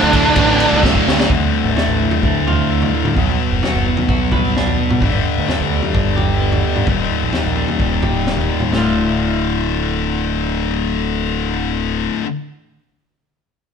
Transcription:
0.00 0.35 D2 medium
0.00 0.31 D2 loud
0.00 0.35 A2 loud
0.00 0.37 D3 loud
0.00 0.80 D4 medium
0.00 0.80 D5 loud
0.13 1.29 D2 medium
0.13 1.29 A2 medium
0.13 1.27 D3 medium
0.13 kick medium
0.13 ride medium
0.36 0.65 A1 loud
0.36 1.27 D2 medium
0.36 1.28 A2 medium
0.36 1.29 D3 loud
0.36 kick loud
0.36 ride loud
0.60 ride medium
0.72 1.01 C2 medium
0.83 kick loud
0.83 snare medium
0.95 kick medium
1.08 1.26 D2 medium
1.08 snare medium
1.20 snare loud
1.29 3.13 D2 medium
1.29 1.49 D2 medium
1.29 2.46 D2 medium
1.29 3.14 A2 medium
1.29 3.15 D3 medium
1.29 kick loud
1.29 floor tom medium
1.64 1.74 A1 medium
1.76 2.22 A3 medium
1.76 snare medium
1.76 floor tom medium
1.88 2.07 A1 medium
1.99 2.92 A2 medium
2.11 floor tom medium
2.23 2.90 D2 loud
2.23 3.15 A3 medium
2.23 kick medium
2.47 3.16 F4 medium
2.47 floor tom medium
2.70 3.16 D3 medium
2.82 floor tom medium
2.93 3.16 A2 medium
3.04 3.13 D3 medium
3.04 mid tom medium
3.15 3.35 B1 medium
3.15 5.00 B2 medium
3.15 4.32 B2 medium
3.15 5.01 F#3 medium
3.15 5.01 B3 medium
3.15 kick medium
3.15 floor tom medium
3.51 3.60 F#1 medium
3.63 4.07 F#4 medium
3.63 snare medium
3.63 floor tom medium
3.74 3.93 F#1 medium
3.87 4.77 B3 medium
3.97 floor tom medium
4.08 4.76 B1 medium
4.08 5.01 F#4 medium
4.08 kick loud
4.32 5.02 B4 medium
4.32 kick medium
4.32 floor tom medium
4.32 mid tom medium
4.56 5.02 D4 medium
4.56 snare medium
4.67 floor tom medium
4.79 5.01 B3 medium
4.90 5.00 B2 medium
4.90 mid tom medium
5.01 5.21 G1 medium
5.01 6.86 G2 medium
5.01 6.18 G2 medium
5.01 6.87 D3 medium
5.01 6.88 G3 medium
5.01 kick medium
5.01 floor tom medium
5.38 5.47 D2 medium
5.48 5.92 D4 medium
5.48 snare medium
5.48 floor tom medium
5.61 5.80 D2 medium
5.70 6.62 G3 medium
5.83 floor tom medium
5.93 6.62 G1 medium
5.93 6.87 D4 medium
5.93 kick medium
6.16 6.87 G4 medium
6.16 floor tom medium
6.40 6.87 B3 medium
6.52 floor tom medium
6.63 6.87 G3 medium
6.76 6.85 G2 medium
6.76 mid tom medium
6.87 7.07 D#1 medium
6.87 8.03 D#2 medium
6.87 8.72 D#2 medium
6.87 8.73 A#2 medium
6.87 kick medium
6.87 floor tom medium
6.91 8.74 D#3 medium
7.23 7.32 A#1 medium
7.32 7.79 G3 medium
7.32 snare medium
7.32 floor tom medium
7.46 7.65 A#1 medium
7.56 8.48 A#2 medium
7.68 floor tom medium
7.80 8.47 D#1 medium
7.80 8.74 G3 medium
7.80 kick medium
8.02 8.73 G4 medium
8.02 kick medium
8.02 floor tom medium
8.02 mid tom medium
8.27 8.74 D#3 medium
8.27 snare medium
8.37 floor tom medium
8.49 8.72 A#2 soft
8.60 8.71 D#2 medium
8.60 mid tom medium
8.72 12.08 D1 medium
8.72 12.22 D2 medium
8.72 12.23 A2 medium
8.72 12.24 A2 medium
8.72 12.24 D3 medium
8.72 12.26 D3 medium
8.72 12.25 A3 medium
8.72 12.26 F4 medium
8.72 snare medium

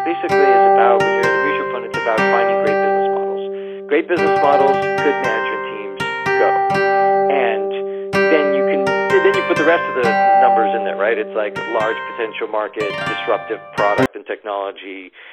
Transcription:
0.00 0.31 G4 soft
0.00 0.28 A#4 medium
0.29 2.17 G3 soft
0.29 2.17 G4 medium
1.00 1.93 A#4 medium
1.23 3.21 C5 medium
1.94 4.06 A#4 medium
2.18 4.15 G3 soft
2.18 2.66 G4 medium
2.67 4.18 G4 medium
4.17 6.69 G3 soft
4.17 4.26 G4 medium
4.27 4.35 G4 soft
4.36 4.43 G4 soft
4.44 4.52 G4 soft
4.52 4.59 G4 soft
4.60 4.67 G4 soft
4.67 4.73 G4 soft
4.74 4.82 G4 soft
4.82 6.25 G4 soft
4.98 5.99 A#4 medium
5.24 7.22 C5 medium
6.00 8.12 A#4 medium
6.26 6.74 G4 medium
6.70 8.12 G3 soft
6.74 8.14 G4 medium
8.13 10.02 G3 medium
8.13 10.05 G4 medium
8.87 10.99 A#4 medium
9.10 9.56 C5 medium
9.34 11.18 D5 medium
9.56 11.54 C5 medium
10.03 13.02 G3 soft
10.03 12.40 G4 medium
11.56 13.68 A#4 soft
11.80 13.78 C5 soft
12.80 13.06 D5 medium
12.90 14.06 A#5 soft
12.90 14.06 C6 soft
12.98 14.06 F5 soft
12.98 14.06 G5 soft
13.06 14.06 D5 medium
13.78 14.06 A#4 medium
13.98 14.06 C3 medium
14.02 14.06 C5 medium

